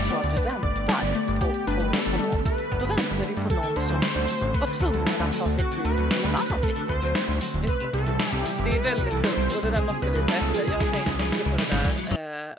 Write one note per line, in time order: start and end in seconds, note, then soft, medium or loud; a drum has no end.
0.00 7.63 D3 medium
0.00 7.63 A3 medium
0.00 3.46 B3 medium
0.00 3.46 G4 medium
0.00 0.38 D5 loud
0.11 0.33 B3 loud
0.11 closed hi-hat medium
0.24 0.35 D2 medium
0.24 closed hi-hat soft
0.37 0.62 D4 medium
0.37 0.62 B4 loud
0.37 kick loud
0.37 closed hi-hat medium
0.50 closed hi-hat soft
0.63 0.75 G1 medium
0.63 0.88 D3 medium
0.63 1.37 D5 loud
0.63 kick loud
0.76 0.88 G1 medium
0.76 closed hi-hat soft
0.89 1.14 G3 medium
0.89 snare loud
0.89 closed hi-hat medium
1.02 1.14 G1 medium
1.02 closed hi-hat soft
1.15 1.38 A3 medium
1.15 closed hi-hat medium
1.28 1.40 G1 medium
1.28 closed hi-hat soft
1.41 1.66 B3 medium
1.41 1.65 G4 medium
1.41 kick loud
1.41 closed hi-hat medium
1.54 closed hi-hat soft
1.67 1.79 G1 loud
1.67 1.90 D4 loud
1.67 1.92 B4 loud
1.67 closed hi-hat medium
1.80 1.92 G1 medium
1.80 closed hi-hat soft
1.93 2.16 D4 loud
1.93 2.42 A4 medium
1.93 snare loud
1.93 closed hi-hat medium
2.06 2.18 G1 medium
2.06 closed hi-hat soft
2.19 2.42 G3 loud
2.19 closed hi-hat medium
2.32 2.44 G1 medium
2.32 kick loud
2.32 closed hi-hat soft
2.45 2.68 A3 medium
2.45 3.20 B4 loud
2.45 kick loud
2.45 closed hi-hat medium
2.58 closed hi-hat soft
2.72 2.83 G1 loud
2.72 2.94 B3 loud
2.72 kick medium
2.85 2.96 G1 medium
2.85 closed hi-hat soft
2.98 3.23 D4 medium
2.98 snare loud
2.98 closed hi-hat medium
3.11 3.23 G1 medium
3.11 closed hi-hat soft
3.24 3.46 D3 medium
3.24 closed hi-hat medium
3.37 3.49 G2 medium
3.37 closed hi-hat soft
3.50 3.56 D3 medium
3.50 7.63 C4 medium
3.50 7.63 F#4 medium
3.50 3.78 A4 loud
3.50 kick loud
3.50 closed hi-hat medium
3.63 3.69 D3 loud
3.63 closed hi-hat soft
3.76 3.88 D2 medium
3.76 3.80 A3 medium
3.76 4.56 C5 loud
3.76 closed hi-hat medium
3.89 4.01 D2 medium
3.89 3.96 F#3 medium
3.89 closed hi-hat soft
4.02 4.09 F#3 medium
4.02 snare loud
4.02 closed hi-hat medium
4.15 4.27 D2 medium
4.15 4.25 D3 medium
4.15 closed hi-hat soft
4.28 4.32 F#3 medium
4.28 open hi-hat medium
4.41 4.53 A1 medium
4.41 4.45 D3 medium
4.41 closed hi-hat soft
4.54 4.61 A3 medium
4.54 4.82 B4 loud
4.54 kick loud
4.54 closed hi-hat medium
4.67 4.74 D3 loud
4.67 closed hi-hat soft
4.80 4.92 D2 medium
4.80 4.84 A3 medium
4.80 5.33 A4 medium
4.80 kick loud
4.93 5.05 D2 medium
4.93 5.03 F#3 loud
4.93 closed hi-hat soft
5.06 5.13 F#3 medium
5.06 snare loud
5.06 closed hi-hat medium
5.20 5.31 D2 medium
5.20 5.26 A3 medium
5.20 closed hi-hat soft
5.33 5.37 F#3 loud
5.33 open hi-hat medium
5.46 5.57 D2 medium
5.46 5.50 D3 medium
5.46 closed hi-hat soft
5.59 5.65 D3 medium
5.59 5.83 F#4 medium
5.59 kick loud
5.59 closed hi-hat medium
5.72 5.78 D3 loud
5.72 closed hi-hat soft
5.85 5.96 D2 medium
5.85 5.89 A3 medium
5.85 6.64 B4 loud
5.85 closed hi-hat medium
5.98 6.10 D2 medium
5.98 6.04 F#3 medium
5.98 closed hi-hat soft
6.11 6.17 F#3 medium
6.11 snare loud
6.11 closed hi-hat medium
6.24 6.36 D2 medium
6.24 6.34 D3 loud
6.24 closed hi-hat soft
6.37 6.41 F#3 loud
6.37 open hi-hat medium
6.50 6.62 D2 medium
6.50 6.54 D3 medium
6.50 kick medium
6.50 closed hi-hat soft
6.63 6.70 A3 medium
6.63 6.89 A4 loud
6.63 kick loud
6.63 closed hi-hat medium
6.76 6.83 D3 loud
6.76 closed hi-hat soft
6.89 7.01 D2 medium
6.89 6.93 A3 medium
6.89 7.38 C5 loud
6.89 kick medium
7.02 7.14 D2 medium
7.02 7.12 F#3 loud
7.02 closed hi-hat soft
7.15 7.22 F#3 medium
7.15 snare loud
7.15 closed hi-hat medium
7.28 7.40 D2 medium
7.28 7.35 A3 medium
7.28 closed hi-hat soft
7.41 7.45 F#3 loud
7.41 open hi-hat medium
7.54 7.66 D1 medium
7.54 7.58 D3 medium
7.54 closed hi-hat soft
7.67 11.81 B2 medium
7.67 9.74 C3 medium
7.67 7.74 C3 medium
7.67 9.74 G3 medium
7.67 9.74 E4 medium
7.67 7.92 B4 loud
7.67 kick loud
7.67 closed hi-hat medium
7.80 7.87 C3 loud
7.80 closed hi-hat soft
7.93 8.05 C2 loud
7.93 7.97 G3 medium
7.93 8.32 A4 loud
7.93 closed hi-hat medium
8.06 8.18 C2 medium
8.06 8.13 E3 medium
8.06 closed hi-hat soft
8.19 8.26 E3 medium
8.19 snare loud
8.19 closed hi-hat medium
8.32 8.44 C2 medium
8.32 8.42 C3 medium
8.32 8.46 G4 loud
8.32 closed hi-hat soft
8.45 8.50 E3 loud
8.45 8.71 G4 loud
8.45 open hi-hat medium
8.59 8.70 G1 medium
8.59 8.63 C3 medium
8.59 closed hi-hat soft
8.72 8.78 G3 medium
8.72 9.20 B4 loud
8.72 kick loud
8.72 closed hi-hat medium
8.85 8.91 C3 medium
8.85 closed hi-hat soft
8.98 9.09 C2 medium
8.98 9.02 G3 medium
8.98 kick medium
9.11 9.23 C2 medium
9.11 9.21 E3 loud
9.11 closed hi-hat soft
9.24 9.30 E3 medium
9.24 9.60 C5 loud
9.24 snare loud
9.24 closed hi-hat medium
9.37 9.49 C2 medium
9.37 9.43 G3 medium
9.37 closed hi-hat soft
9.50 9.54 E3 loud
9.50 open hi-hat medium
9.63 9.75 C2 medium
9.63 9.67 C3 medium
9.63 closed hi-hat soft
9.76 9.83 C#3 medium
9.76 11.83 C#3 medium
9.76 11.83 G#3 medium
9.76 11.83 F4 medium
9.76 10.00 G#4 medium
9.76 kick loud
9.76 closed hi-hat medium
9.89 9.96 C#3 loud
9.89 closed hi-hat soft
10.02 10.14 C#2 medium
10.02 10.06 G#3 medium
10.02 10.26 B4 loud
10.02 closed hi-hat medium
10.15 10.27 C#2 medium
10.15 10.22 F3 medium
10.15 closed hi-hat soft
10.28 10.35 F3 medium
10.28 10.52 A4 loud
10.28 snare loud
10.28 closed hi-hat medium
10.41 10.53 C#2 medium
10.41 10.51 C#3 medium
10.41 closed hi-hat soft
10.54 10.58 F3 loud
10.54 11.55 G#4 loud
10.54 open hi-hat medium
10.67 10.79 C#2 medium
10.67 10.71 C#3 medium
10.67 kick loud
10.67 closed hi-hat soft
10.80 10.87 G#3 medium
10.80 kick loud
10.80 snare medium
10.80 closed hi-hat medium
10.93 11.00 C#3 loud
10.93 snare medium
10.93 closed hi-hat soft
11.06 11.18 C#2 medium
11.06 11.10 G#3 medium
11.06 kick medium
11.06 snare medium
11.19 11.31 C#2 medium
11.19 11.29 F3 loud
11.19 snare medium
11.19 closed hi-hat soft
11.32 11.39 F3 medium
11.32 snare medium
11.32 closed hi-hat medium
11.46 11.57 C#2 medium
11.46 11.52 G#3 medium
11.46 closed hi-hat soft
11.58 11.63 F3 loud
11.58 snare medium
11.58 open hi-hat medium
11.72 11.83 G#1 medium
11.72 11.76 C#3 medium
11.72 snare medium
11.72 closed hi-hat soft
11.85 12.16 C#3 medium
11.85 11.98 E3 medium
11.85 12.16 F#3 medium
11.85 11.91 F#3 medium
11.85 12.16 A3 medium
11.85 12.16 E4 medium
11.85 kick loud
11.85 closed hi-hat loud
11.85 crash loud
11.98 12.04 F#3 loud
11.98 closed hi-hat soft
12.11 12.16 F#1 loud
12.11 12.16 F#3 loud
12.11 12.15 C#4 medium
12.11 closed hi-hat medium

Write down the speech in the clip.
så att du väntar på, på, på någon, då väntar du på någon som var tvungen att ta sig tid på något annat viktigt. Just det. Det är väldigt sunt och det där måste vi ta efter. Jag har tänkt mycket på det där, eh,